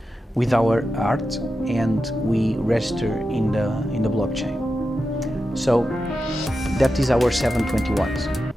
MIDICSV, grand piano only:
0, 0, Header, 1, 2, 480
1, 0, Start_track
1, 0, Key_signature, -3, "minor"
1, 0, Tempo, 375000
1, 602, Time_signature, 4, 2, 24, 8
1, 10898, End_track
2, 0, Start_track
2, 0, Title_t, "Grand piano"
2, 0, Program_c, 0, 0
2, 598, Note_on_c, 0, 48, 85
2, 836, Control_c, 0, 64, 127
2, 850, Note_on_c, 0, 51, 69
2, 1072, Note_on_c, 0, 55, 80
2, 1315, Note_on_c, 0, 60, 100
2, 1558, Note_on_c, 0, 72, 85
2, 1783, Note_off_c, 0, 60, 0
2, 1800, Note_off_c, 0, 48, 0
2, 1802, Note_on_c, 0, 60, 79
2, 2046, Note_off_c, 0, 51, 0
2, 2277, Note_off_c, 0, 55, 0
2, 2285, Note_on_c, 0, 51, 80
2, 2524, Note_on_c, 0, 48, 91
2, 2740, Note_off_c, 0, 51, 0
2, 2759, Note_on_c, 0, 51, 80
2, 2760, Note_off_c, 0, 72, 0
2, 2999, Note_on_c, 0, 55, 77
2, 3002, Note_off_c, 0, 60, 0
2, 3244, Note_on_c, 0, 60, 98
2, 3473, Note_on_c, 0, 72, 81
2, 3699, Note_off_c, 0, 60, 0
2, 3718, Note_on_c, 0, 60, 79
2, 3722, Note_off_c, 0, 48, 0
2, 3960, Note_off_c, 0, 51, 0
2, 4200, Note_off_c, 0, 55, 0
2, 4201, Note_on_c, 0, 51, 76
2, 4436, Note_on_c, 0, 48, 92
2, 4667, Note_off_c, 0, 51, 0
2, 4677, Note_off_c, 0, 72, 0
2, 4687, Note_on_c, 0, 51, 67
2, 4920, Note_off_c, 0, 60, 0
2, 4920, Note_on_c, 0, 55, 75
2, 5165, Note_on_c, 0, 60, 100
2, 5416, Note_on_c, 0, 72, 89
2, 5626, Note_off_c, 0, 60, 0
2, 5639, Note_off_c, 0, 48, 0
2, 5645, Note_on_c, 0, 60, 81
2, 5884, Note_off_c, 0, 51, 0
2, 6121, Note_off_c, 0, 55, 0
2, 6132, Note_on_c, 0, 51, 77
2, 6372, Note_on_c, 0, 48, 87
2, 6582, Note_off_c, 0, 51, 0
2, 6601, Note_on_c, 0, 51, 70
2, 6609, Note_off_c, 0, 72, 0
2, 6842, Note_on_c, 0, 55, 80
2, 6843, Note_off_c, 0, 60, 0
2, 7071, Note_on_c, 0, 60, 103
2, 7319, Note_on_c, 0, 72, 84
2, 7544, Note_off_c, 0, 60, 0
2, 7563, Note_on_c, 0, 60, 81
2, 7567, Note_off_c, 0, 48, 0
2, 7801, Note_off_c, 0, 51, 0
2, 8031, Note_on_c, 0, 51, 77
2, 8042, Note_off_c, 0, 55, 0
2, 8276, Note_off_c, 0, 51, 0
2, 8278, Note_on_c, 0, 48, 92
2, 8280, Note_off_c, 0, 72, 0
2, 8282, Note_off_c, 0, 60, 0
2, 8296, Control_c, 0, 64, 0
2, 8528, Note_on_c, 0, 51, 76
2, 8539, Control_c, 0, 64, 127
2, 8752, Note_on_c, 0, 55, 85
2, 8994, Note_on_c, 0, 60, 103
2, 9236, Note_on_c, 0, 72, 92
2, 9462, Note_off_c, 0, 60, 0
2, 9480, Note_off_c, 0, 48, 0
2, 9481, Note_on_c, 0, 60, 81
2, 9725, Note_off_c, 0, 51, 0
2, 9956, Note_off_c, 0, 55, 0
2, 9963, Note_on_c, 0, 51, 85
2, 10202, Note_on_c, 0, 48, 100
2, 10420, Note_off_c, 0, 51, 0
2, 10439, Note_off_c, 0, 72, 0
2, 10439, Note_on_c, 0, 51, 80
2, 10679, Note_on_c, 0, 55, 81
2, 10681, Note_off_c, 0, 60, 0
2, 10898, Note_off_c, 0, 48, 0
2, 10898, Note_off_c, 0, 51, 0
2, 10898, Note_off_c, 0, 55, 0
2, 10898, End_track
0, 0, End_of_file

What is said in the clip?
with our art and we register in the in the blockchain. So that is our 721s.